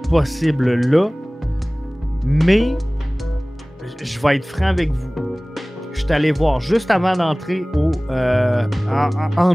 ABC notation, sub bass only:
X:1
M:4/4
L:1/16
Q:1/4=76
K:G#m
V:1 name="Sub bass" clef=bass
C,, z6 G,,, z2 G,,,6 | G,,, z6 D,, G,,, z4 z G,,, z | G,,, z6 D,, z2 G,,6 |]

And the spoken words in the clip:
possible-là. Mais je vais être franc avec vous je suis allé voir juste avant d'entrer au, euh, en,